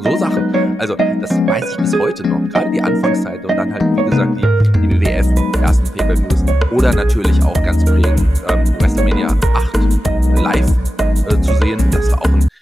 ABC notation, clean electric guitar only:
X:1
M:4/4
L:1/16
Q:"Swing 16ths" 1/4=96
K:G#dor
V:1 name="Clean electric guitar"
d z B c z2 d z2 c B z G2 z2 | d z A c z2 d z2 c B z A2 z2 | d z B c z2 d z2 c B z G2 z2 | d z A c z2 d z2 c B z A2 z2 |
d z B c z2 d z2 c B z G2 z2 |]